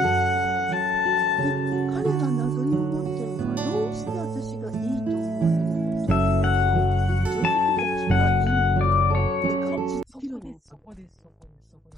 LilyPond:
<<
  \new Staff \with { instrumentName = "Cello" } { \time 3/4 \key fis \minor \tempo 4 = 90 fis''4 a''4. r8 | r2. | r2. | r2. |
r2. | }
  \new Staff \with { instrumentName = "Pedal steel guitar" } { \time 3/4 \key fis \minor r2. | r2. | r2. | e''8 fis''4. a''8 gis''8 |
fis''8 fis''8 d''8 cis''4 r8 | }
  \new Staff \with { instrumentName = "Steel-string acoustic guitar" } { \time 3/4 \key fis \minor << { a'4. fis'8 cis'8 fis'8 | fis'4. fis'8 b16 d'16 fis'8 | a'4. e'8 cis'8 e'8 | <fis cis' a'>4. fis'16 a'16 cis'8 a'8 |
r4. a'8 cis'8 a'8 | } \\ { <fis, fis>4 fis4 cis4 | d4 fis4 a,4 | a,4 a4 e4 | fis,4 fis4 fis4 |
fis,4 fis4 fis4 | } >> }
  \new Staff \with { instrumentName = "Fingered electric bass" } { \clef bass \time 3/4 \key fis \minor r2. | r2. | r2. | fis,,2 r4 |
fis,,2 r4 | }
>>